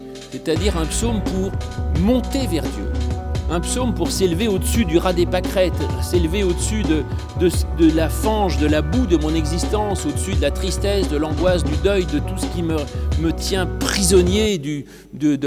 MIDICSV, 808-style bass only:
0, 0, Header, 1, 2, 480
1, 0, Start_track
1, 0, Tempo, 348837
1, 772, Time_signature, 4, 2, 24, 8
1, 19916, End_track
2, 0, Start_track
2, 0, Title_t, "808-style bass"
2, 0, Program_c, 0, 38
2, 771, Note_on_c, 0, 35, 102
2, 1959, Note_off_c, 0, 35, 0
2, 2450, Note_on_c, 0, 38, 93
2, 2676, Note_off_c, 0, 38, 0
2, 2687, Note_on_c, 0, 35, 98
2, 3894, Note_on_c, 0, 38, 91
2, 3915, Note_off_c, 0, 35, 0
2, 4601, Note_off_c, 0, 38, 0
2, 4611, Note_on_c, 0, 35, 102
2, 5799, Note_off_c, 0, 35, 0
2, 6292, Note_on_c, 0, 38, 94
2, 6517, Note_off_c, 0, 38, 0
2, 6528, Note_on_c, 0, 35, 101
2, 7734, Note_on_c, 0, 38, 79
2, 7755, Note_off_c, 0, 35, 0
2, 7865, Note_off_c, 0, 38, 0
2, 7877, Note_on_c, 0, 40, 84
2, 8440, Note_off_c, 0, 40, 0
2, 8449, Note_on_c, 0, 36, 99
2, 9638, Note_off_c, 0, 36, 0
2, 10131, Note_on_c, 0, 39, 92
2, 10356, Note_off_c, 0, 39, 0
2, 10369, Note_on_c, 0, 36, 104
2, 11570, Note_on_c, 0, 38, 95
2, 11590, Note_off_c, 0, 36, 0
2, 12279, Note_off_c, 0, 38, 0
2, 12287, Note_on_c, 0, 36, 100
2, 13477, Note_off_c, 0, 36, 0
2, 13968, Note_on_c, 0, 39, 94
2, 14195, Note_off_c, 0, 39, 0
2, 14207, Note_on_c, 0, 36, 102
2, 15397, Note_off_c, 0, 36, 0
2, 15656, Note_on_c, 0, 31, 85
2, 15894, Note_on_c, 0, 39, 91
2, 15915, Note_off_c, 0, 31, 0
2, 16118, Note_off_c, 0, 39, 0
2, 16134, Note_on_c, 0, 35, 103
2, 17321, Note_off_c, 0, 35, 0
2, 17816, Note_on_c, 0, 38, 91
2, 18039, Note_off_c, 0, 38, 0
2, 18048, Note_on_c, 0, 35, 101
2, 19254, Note_on_c, 0, 38, 95
2, 19275, Note_off_c, 0, 35, 0
2, 19916, Note_off_c, 0, 38, 0
2, 19916, End_track
0, 0, End_of_file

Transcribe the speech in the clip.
c'est-à-dire un psaume pour monter vers Dieu, un psaume pour s'élever au-dessus du ras des pâquerettes, s'élever au-dessus de, la fange, de la boue de mon existence, au-dessus de la tristesse, de l'angoisse, du deuil, de tout ce qui me, tient prisonnier du,